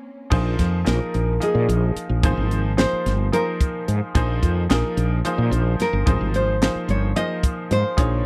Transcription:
Already playing: A#3 C4 C#4
0.30 A#1 F3 A#3 D#4 G#4 C5, kick, crash
0.59 F2, kick, snare, closed hi-hat
0.84 A#1 F3 A#3 D#4 G#4 A#4, snare, closed hi-hat
0.89 A#4
1.14 A#1, closed hi-hat
1.40 F3 A#3 D#4 G#4 D#5, closed hi-hat
1.55 A#2
1.69 A#1, closed hi-hat
1.96 muted fretless electric bass stroke, closed hi-hat
2.09 A#1
2.23 G#1 F3 A#3 D#4 G#4 C5, kick, closed hi-hat
2.37 G#1
2.51 closed hi-hat
2.77 F3 A#3 D#4 G#4 C5, snare, closed hi-hat
2.92 muted fretless electric bass stroke
3.06 G1, snare, closed hi-hat
3.32 F3 A#3 D#4 G#4 A#4 C5, closed hi-hat
3.61 kick, closed hi-hat
3.88 G#2, closed hi-hat
4.15 A#1 F3 A#3 D#4 G#4 C5, kick, closed hi-hat
4.43 F2, kick, closed hi-hat
4.69 A#1 F3 A#3 D#4 G#4 A#4, snare, closed hi-hat
4.97 A#1, closed hi-hat
5.25 F3 A#3 D#4 G#4 C5, closed hi-hat
5.38 A#2
5.51 A#1, closed hi-hat
5.79 A#4, muted fretless electric bass stroke, snare, closed hi-hat
5.93 G1
6.06 G#1 F3 A#3 D#4 G#4 C5, kick, closed hi-hat
6.21 G#1
6.34 C5, closed hi-hat
6.62 F3 A#3 D#4 G#4 C5, snare, closed hi-hat
6.75 muted fretless electric bass stroke
6.88 G1 C#5, closed hi-hat
7.16 F3 A#3 D#4 G#4 C5 D#5, closed hi-hat
7.43 kick, closed hi-hat
7.71 G#2 C5, closed hi-hat
7.97 A#1 C#3 F3 G#3 A#3 C#4 D#4 G#4 C#5, kick, closed hi-hat

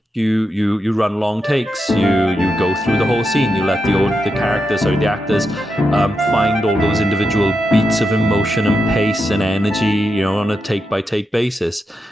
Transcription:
1.43 D5
1.66 C5
1.78 E5
1.88 A1 A2 E3 A3 C4 A4 E5
2.03 F5
2.27 G5
2.37 E1 E2 E3 A3 C4 A4 A5
2.85 A1 A2 D3 A3 C4 G4 G5
3.25 A5
3.35 A1 A2 D3 A3 C4 G4
3.61 G5
3.68 F5
3.74 G5
3.84 B1 B2 D3 G3 B3 G4
4.07 F5 G5
4.23 E5
4.32 B1 B2 D3 G3 B3 G4 D5
4.81 D2 D3 F#3 A3 E4
5.29 A1 A2 D3 F#3 A3 E4 D5
5.57 C5
5.70 E5
5.78 D2 D3 F3 B3 F4
5.94 E5
6.18 F5
6.26 D2 D3 F3 B3 F4
6.54 G5
6.67 F5
6.75 E2 D3 E3 G#3 B3 E4
6.79 E5
7.23 B1 B2 D3 G#3 B3 E4
7.71 A1 A2 C3 E3 A3 E4
8.19 E1 E2 C3 E3 A3 E4
8.67 A1 A2 C3 E3 A3 E4
9.19 E2 D3 E3 G#3 B3 E4
9.69 A1 A3 C4 E4 A5

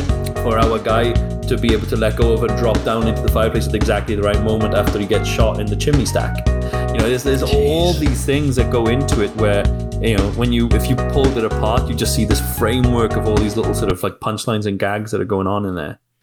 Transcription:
0.09 F#1 A#3 F#4 G#4 D#5, kick, closed hi-hat
0.24 closed hi-hat
0.35 F#1 A#3 F#4 G#4 D#5, closed hi-hat
0.51 closed hi-hat
0.62 kick, snare, clap
0.77 closed hi-hat
0.89 G#1 A#3 F#4 G#4 C#5, closed hi-hat
0.96 D#5
1.04 closed hi-hat
1.16 A#1, kick, closed hi-hat
1.30 closed hi-hat
1.42 G#1, closed hi-hat
1.57 closed hi-hat
1.69 F#1, kick, snare, clap
1.84 closed hi-hat
1.95 A#1, closed hi-hat
2.11 closed hi-hat
2.21 B1 B3 F#4 G#4 D#5, kick, closed hi-hat
2.37 closed hi-hat
2.48 B1 B3 F#4 G#4 D#5, closed hi-hat
2.64 closed hi-hat
2.75 kick, snare, clap
2.90 closed hi-hat
3.01 C#2 B3 F#4 G#4 D5, closed hi-hat
3.08 D#5
3.16 closed hi-hat
3.28 D#2, kick, closed hi-hat
3.43 closed hi-hat
3.55 C#2, closed hi-hat
3.70 closed hi-hat
3.81 B1, kick, snare, clap
3.96 closed hi-hat
4.08 F1, closed hi-hat
4.23 closed hi-hat
4.34 F#1 A#3 F#4 G#4 D#5, kick, closed hi-hat
4.49 closed hi-hat
4.60 F#1 A#3 F#4 G#4 D#5, closed hi-hat
4.76 closed hi-hat
4.87 kick, snare, clap
5.02 closed hi-hat
5.13 G#1 A#3 F#4 G#4 F5, closed hi-hat
5.29 closed hi-hat
5.40 A#1, kick, closed hi-hat
5.55 closed hi-hat
5.66 G#1, closed hi-hat
5.82 closed hi-hat
5.94 F#1, kick, snare, clap
6.08 A#5, closed hi-hat
6.20 A#1 F#5, closed hi-hat
6.35 D#5, closed hi-hat
6.46 B1 B3 F#4 G#4 D#5, kick, closed hi-hat
6.62 closed hi-hat
6.73 B1 B3 F#4 G#4 D#5, closed hi-hat
6.88 closed hi-hat
7.00 kick, snare, clap
7.15 closed hi-hat
7.26 C#2 B3 F#4 G#4 D#5, closed hi-hat
7.41 closed hi-hat
7.53 D#2, kick, closed hi-hat
7.67 closed hi-hat
7.79 C#2, closed hi-hat
7.95 closed hi-hat
8.06 B1, kick, snare, clap
8.21 closed hi-hat
8.32 F1, open hi-hat
8.48 closed hi-hat
8.59 F#1 A#3 F#4 G#4 D#5, kick, closed hi-hat
8.74 closed hi-hat
8.85 F#1 A#3 F#4 G#4 D#5, closed hi-hat
9.01 closed hi-hat
9.12 kick, snare, clap
9.27 closed hi-hat
9.38 G#1 A#3 F#4 G#4 D#5, closed hi-hat
9.53 closed hi-hat
9.65 A#1, kick, closed hi-hat
9.80 closed hi-hat
9.92 G#1, closed hi-hat
10.07 closed hi-hat
10.18 F#1, kick, snare, clap
10.33 closed hi-hat
10.45 A#1, closed hi-hat
10.60 closed hi-hat
10.71 B1 B3 F#4 G#4 D#5, kick, closed hi-hat
10.86 closed hi-hat
10.98 B1 B3 F#4 G#4 D#5, closed hi-hat
11.13 closed hi-hat
11.24 kick, snare, clap
11.39 closed hi-hat
11.50 C#2 B3 F#4 G#4 B4, closed hi-hat
11.66 closed hi-hat
11.77 D#2, kick, closed hi-hat
11.92 closed hi-hat
12.04 C#2 D#5, closed hi-hat
12.20 closed hi-hat
12.31 B1 F#5, kick, snare, clap
12.46 closed hi-hat
12.57 F1 G#5, closed hi-hat
12.73 closed hi-hat
12.84 F#1 A#3 F#4 G#4 D#5, kick, closed hi-hat
12.99 closed hi-hat
13.10 F#1 A#3 F#4 G#4 D#5, closed hi-hat
13.26 closed hi-hat
13.37 kick, snare, clap
13.52 closed hi-hat
13.63 G#1 A#3 F#4 G#4 D#5, closed hi-hat
13.78 closed hi-hat

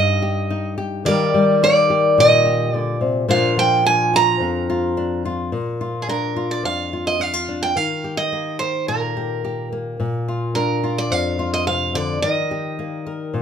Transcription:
Already playing: G2 G3 D#4 G4 D#5
0.22 G4
0.50 D#4
0.78 G4
1.05 D#3 G3 A#3 G4 A#4 D5
1.34 G3
1.63 A#3 D5
1.90 G4
2.18 A#2 D#5
2.45 G4
2.74 D3 D5
3.01 C3
3.28 A#2 F3 D4 F4 F5
3.57 F3 G5
3.86 D4 G#5
4.14 F4 A#5
4.40 F2
4.70 F4
4.97 D4
5.25 F4
5.52 A#2
5.81 F4
6.02 G#4
6.08 D4 A#4
6.36 F4
6.51 D5
6.63 F2 F5
6.93 F4
7.07 D#5
7.19 D4 F5
7.34 F4
7.49 D4
7.63 G5
7.76 D#3 F5
8.04 G4
8.17 D#5
8.32 A#3
8.59 A#4 C5
8.88 A#2 A#4
9.17 G4
9.45 G4
9.72 A#3
10.00 A#2
10.28 F4
10.55 D4 A#4
10.84 F4
10.98 D5
11.10 F2 F5
11.39 F4
11.54 D#5
11.67 C3 F5
11.95 D3 D5
12.22 D#3 D#5
12.51 G4
12.79 A#3
13.07 A#4
13.34 A#2

